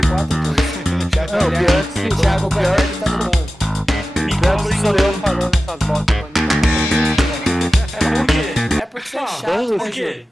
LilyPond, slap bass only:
\new Staff \with { instrumentName = "Slap bass" } { \clef bass \time 4/4 \key c \phrygian \tempo 4 = 109 ees,8 ees,8 r8 f,8 r8 ees,8 ees16 r16 g,16 g,,16 | aes,,8 aes,,8 r8 bes,,8 r8 aes,,8 aes,16 r16 ees,16 g,,16 | aes,,8 aes,,8 r8 bes,,8 r8 aes,,8 aes,16 r16 ees,16 d,16 | ees,8 ees,8 r8 f,8 r8 ees,8 ees16 r16 bes,16 d,16 | }